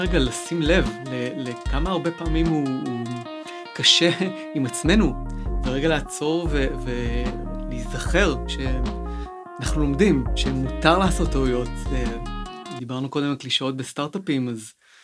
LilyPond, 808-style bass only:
\new Staff \with { instrumentName = "808-style bass" } { \clef bass \time 4/4 \key ees \minor \tempo 4 = 150 r1 | r1 | r1 | ees,,4. ees,,4. r4 |
ees,,4. ees,,2~ ees,,8 | bes,,4. bes,,4. r4 | bes,,4. bes,,2 bes,,8 | ees,,4. ees,,4. r4 | }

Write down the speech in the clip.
רגע לשים לב לכמה הרבה פעמים הוא, הוא קשה עם עצמנו, ורגע לעצור ו- ולהיזכר שאנחנו לומדים שמותר לעשות טעויות, דיברנו קודם על קלישאות בסטארט-אפים, אז